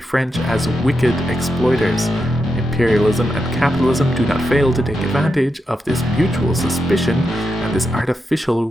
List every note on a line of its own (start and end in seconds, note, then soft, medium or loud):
0.34 0.75 E1 medium
0.34 0.78 E2 medium
0.34 0.78 B2 medium
0.34 0.78 E3 medium
0.79 1.03 E1 medium
0.79 1.00 E2 medium
0.79 1.00 B2 medium
1.04 1.70 F1 medium
1.04 1.73 F2 loud
1.04 1.74 C3 loud
1.04 1.74 F3 medium
1.74 2.15 A1 medium
1.74 2.16 A2 medium
1.74 2.17 E3 loud
1.74 2.17 A3 loud
2.18 2.42 E1 medium
2.18 2.38 E2 medium
2.18 2.38 B2 medium
2.43 2.84 E1 medium
2.43 2.78 E2 medium
2.43 2.78 B2 medium
2.87 3.52 E1 medium
2.87 3.55 E2 medium
2.87 3.55 B2 medium
2.87 3.55 E3 medium
3.56 4.21 F1 medium
3.56 4.24 F2 medium
3.56 4.24 C3 medium
3.56 4.24 F3 medium
4.25 4.49 E1 medium
4.25 4.50 E2 loud
4.25 4.51 B2 loud
4.25 4.51 E3 loud
4.51 4.91 E1 medium
4.51 4.86 E2 medium
4.51 4.86 B2 medium
4.94 5.18 G1 loud
4.94 5.19 G2 medium
4.94 5.20 D3 medium
4.94 5.20 G3 loud
5.89 6.30 E1 medium
5.89 6.32 E2 medium
5.89 6.32 B2 loud
5.89 6.32 E3 loud
6.33 6.57 E1 medium
6.33 6.53 E2 medium
6.33 6.54 B2 medium
6.58 7.24 F1 loud
6.58 7.27 F2 loud
6.58 7.26 C3 loud
6.58 7.26 F3 loud
7.27 7.68 A1 medium
7.27 7.70 A2 medium
7.27 7.69 E3 medium
7.27 7.70 A3 medium
7.71 7.95 E1 medium
7.71 7.92 E2 medium
7.71 7.92 B2 medium
7.96 8.01 E1 medium
7.96 8.01 E2 medium
7.96 8.01 B2 medium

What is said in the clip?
French as wicked exploiters. Imperialism and capitalism do not fail to take advantage of this mutual suspicion and this artificial